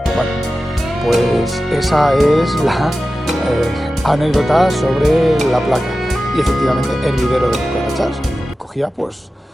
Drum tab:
CC |x-----|------|------|------|
HH |-xxxxx|xxxxxx|xxxxxx|xxxxxx|
SD |---r--|---r--|---r--|--rr--|
BD |o-o--o|o----o|o-o--o|o-o--o|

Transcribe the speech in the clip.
Bueno, pues esa es la eh, anécdota sobre la placa. Y efectivamente, hervidero de cucarachas. Y tú cogías, pues,